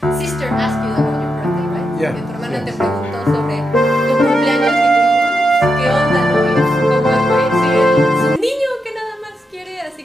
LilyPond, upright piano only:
\new Staff \with { instrumentName = "Upright piano" } { \clef bass \time 6/8 \key d \minor \tempo 4. = 43 d,8 a,8 d8 f4. | g,8 d8 bes8 d'4. | d,16 a,16 f16 a16 d16 a16 a,16 a'16 f16 a16 d16 a16 | }